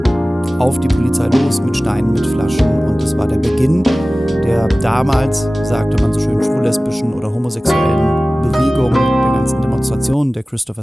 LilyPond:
<<
  \new Staff \with { instrumentName = "Mandolin" } { \time 6/8 \key aes \major \tempo 4. = 47 << { r2. | r2. | r2. | des''4 ees''8 c''4. | } \\ { r2. | r2. | r2. | <f' g'>4. <e' g'>4. | } >> }
  \new Staff \with { instrumentName = "Upright piano" } { \time 6/8 \key aes \major <bes d' f' aes'>4~ <bes d' f' aes'>16 r16 <bes d' f' g'>4~ <bes d' f' g'>16 r16 | <aes c' ees' aes'>4~ <aes c' ees' aes'>16 r16 <bes des' ees' g'>4~ <bes des' ees' g'>16 r16 | <aes c' ees' aes'>4~ <aes c' ees' aes'>16 r16 <aes c' ees' aes'>4~ <aes c' ees' aes'>16 r16 | <g des' ees' f'>4~ <g des' ees' f'>16 r16 <bes c' e' g'>4~ <bes c' e' g'>16 r16 | }
  \new Staff \with { instrumentName = "Upright piano" } { \clef bass \time 6/8 \key aes \major r2. | ees4. ees4. | aes,4. r4. | ees4. c4. | }
  \new Staff \with { instrumentName = "Tonewheel organ" } { \time 6/8 \key aes \major << { f'2~ f'8 g'8~ | g'4 aes'8 bes'4 g'8 | aes'2 r4 | <f des' ees' g'>4. <e bes c' g'>4. | } \\ { d'2~ d'8 <c' ees'>8~ | <c' ees'>4 r8 g'4. | <c' ees'>2 r4 | r2. | } >> }
  \new Staff \with { instrumentName = "Tonewheel organ" } { \clef bass \time 6/8 \key aes \major <f bes c'>2. | <ees aes c'>4. <f g des'>4. | <ees aes>2 <ees aes c'>8 r8 | r2. | }
  \new Staff \with { instrumentName = "Fingered electric bass" } { \clef bass \time 6/8 \key aes \major f,4. g,8 c,8 d,8 | ees,4. ees,8 f,,8 g,,8 | aes,,4. r4. | ees,4 des,8 c,4. | }
  \new DrumStaff \with { instrumentName = "Drums" } \drummode { \time 6/8 <hh bd>8 hh8 <hh bd>8 <hh sn>8 hh8 hh8 | <hh bd>8 hh8 <hh sn>8 <hh sn>8 hh8 <hh bd>8 | <hh bd>8 hh8 <hh bd>8 r4. | r4. r4. | }
>>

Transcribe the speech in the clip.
auf die Polizei los mit Steinen, mit Flaschen und das war der Beginn der damals, sagte man so schön, schwul-lesbischen oder homosexuellen Bewegung, der ganzen Demonstrationen, der Christopher